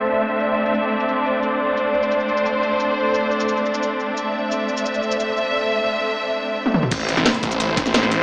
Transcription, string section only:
\new Staff \with { instrumentName = "String section" } { \time 4/4 \key a \minor \tempo 4 = 175 << { e''1 | c''1~ | c''1 | e''1~ |
e''1 | c''1 | } \\ { <a c' d'>1~ | <a c' d'>1~ | <a c' d'>1~ | <a c' d'>1~ |
<a c' d'>1 | <a c' e'>1 | } >> }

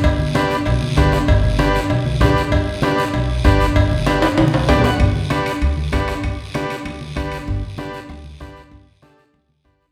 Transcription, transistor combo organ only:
\new Staff \with { instrumentName = "Transistor combo organ" } { \time 4/4 \key g \major \tempo 4 = 194 r4 <d' g' b'>8 r4. <d' g' b'>8 r8 | r4 <d' g' b'>8 r4. <d' g' b'>8 r8 | r4 <d' g' b'>8 r4. <d' g' b'>8 r8 | r4 <d' g' b'>8 r4. <d' g' b' d''>8 fis''8 |
r4 <d' g' b'>8 r4. <d' g' b'>8 r8 | r4 <d' g' b'>8 r4. <d' g' b'>8 r8 | r4 <d' g' b'>8 r4. <d' g' b'>8 r8 | r4 <d' g' a'>8 r4. <d' g' b'>8 r8 | }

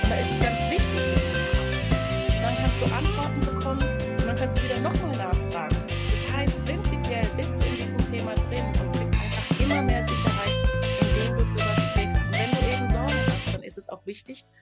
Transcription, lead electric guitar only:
\new Staff \with { instrumentName = "Lead electric guitar" } { \time 4/4 \key a \minor \tempo 4 = 159 g''4 f''4 d''8 c''4 c''8~ | c''8 d''8 e''2 r4 | a'2 c''2 | d''2.~ d''8 r8 |
r1 | r1 | r4. g''8 e''8 d''8 a'8 c''8 | c''2 r8 e''4 g''8 |
d''8 g''4 g''8 e''8 c''8 r4 | }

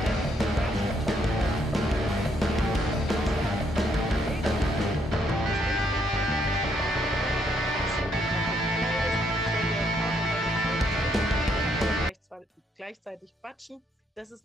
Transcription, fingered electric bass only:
\new Staff \with { instrumentName = "Fingered electric bass" } { \clef bass \time 4/4 \key d \major \tempo 4 = 179 d,,8 d,,8 d,,8 d,,8 g,,8 d,,8 d,,8 a,,8 | d,,8 d,,8 d,,8 d,,8 g,,8 d,,8 d,,8 a,,8 | d,,8 d,,8 d,,8 d,,8 g,,8 d,,8 d,,8 a,,8 | d,,8 d,,8 d,,8 d,,8 g,,8 d,,8 d,,8 a,,8 |
g,,8 g,,8 g,,8 g,,8 g,,8 d,8 g,,8 b,,,8 | b,,,8 b,,,8 b,,,8 b,,,8 b,,,4 b,,,8 b,,,8 | a,,8 a,,8 a,,8 a,,8 a,,8 e,,8 a,,8 a,,8 | a,,8 a,,8 a,,8 a,,8 a,,4 a,,8 a,,8 |
d,,8 d,,8 d,,8 d,,8 d,,8 a,,8 d,,8 d,,8 | }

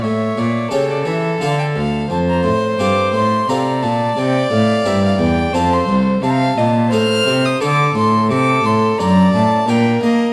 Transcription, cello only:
\new Staff \with { instrumentName = "Cello" } { \clef bass \time 3/4 \key f \major \tempo 4 = 87 a,8 bes,8 cis8 e8 d8 d,8 | f,8 a,8 g,8 a,8 c8 bes,8 | c8 a,8 g,8 e,8 f,8 c,8 | \key d \phrygian c8 bes,8 a,8 c8 d8 a,8 |
c8 a,8 fis,8 a,8 bes,8 bes8 | }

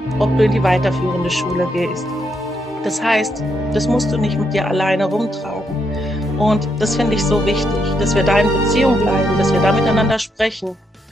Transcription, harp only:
\new Staff \with { instrumentName = "Harp" } { \time 3/4 \key g \minor \tempo 4 = 53 <c ees' ees'' g''>8 a8 g'8 a'8 ees''8 a'8 | d8 d'8 bes'8 d''8 d8 <d' fis'>8 | \tuplet 3/2 { g,8 d8 bes8 d'8 g'8 d'8 d8 bes8 d8 } | }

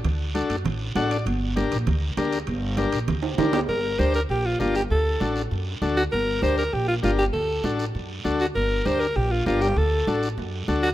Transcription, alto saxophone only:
\new Staff \with { instrumentName = "Alto saxophone" } { \time 4/4 \key g \minor \tempo 4 = 197 r1 | r1 | r2. r8 g'8 | bes'4 c''8 bes'8 g'8 f'8 f'8 g'8 |
a'4. r2 fis'8 | bes'4 c''8 bes'8 g'8 f'8 f'8 g'8 | a'4. r2 fis'8 | bes'4 c''8 bes'8 g'8 f'8 f'8 g'8 |
a'4. r2 fis'8 | }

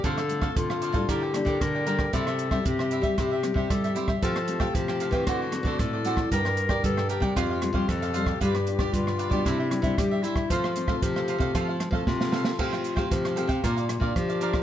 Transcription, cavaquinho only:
\new Staff \with { instrumentName = "Cavaquinho" } { \time 4/4 \key f \major \tempo 4 = 115 <d' a' c'' f''>16 <a' c'' f''>8 <a' c'' f''>8 <a' c'' f''>16 <d' a' c'' f''>16 <a' c'' f''>16 <d' bes' d'' g''>16 <bes' d'' g''>16 r16 <bes' d'' g''>8 <bes' d'' g''>16 <d' bes' d'' g''>16 <bes' d'' g''>16 | <e' g' c'' e''>16 <g' c'' e''>8 <g' c'' e''>8 <g' c'' e''>16 <e' g' c'' e''>16 <g' c'' e''>16 <e' g' c'' e''>16 <g' c'' e''>16 r16 <g' c'' e''>8 <g' c'' e''>16 <e' g' c'' e''>16 <g' c'' e''>16 | <a' c'' f'' g''>16 <c'' f'' g''>8 <c'' f'' g''>8 <c'' f'' g''>16 <a' c'' f'' g''>16 <c'' f'' g''>16 <fis' a' c'' d''>16 <a' c'' d''>16 r16 <a' c'' d''>8 <a' c'' d''>16 <fis' a' c'' d''>16 <a' c'' d''>16 | <d' bes' d'' g''>16 <bes' d'' g''>8 <bes' d'' g''>8 <bes' d'' g''>16 <d' bes' d'' g''>16 <bes' d'' g''>16 <f' g' c'' f''>16 <g' c'' f''>16 r16 <g' c'' f''>8 <g' c'' f''>16 <f' g' c'' f''>16 <g' c'' f''>16 |
<f' g' b' d''>16 <g' b' d''>8 <g' b' d''>8 <g' b' d''>16 <f' g' b' d''>16 <g' b' d''>16 <d' g' c'' e''>16 <g' c'' e''>16 r16 <g' c'' e''>8 <g' c'' e''>16 <d' g' c'' e''>16 <g' c'' e''>16 | <f' a' c'' f''>16 <a' c'' f''>8 <a' c'' f''>8 <a' c'' f''>16 <f' a' c'' f''>16 <a' c'' f''>16 <f' a' c'' f''>16 <a' c'' f''>16 r16 <a' c'' f''>8 <a' c'' f''>16 <f' a' c'' f''>16 <a' c'' f''>16 | <a' c'' f'' g''>16 <c'' f'' g''>8 <c'' f'' g''>8 <c'' f'' g''>16 <a' c'' f'' g''>16 <c'' f'' g''>16 <d' bes' d'' f''>16 <bes' d'' f''>16 r16 <bes' d'' f''>8 <bes' d'' f''>16 <d' bes' d'' f''>16 <bes' d'' f''>16 | }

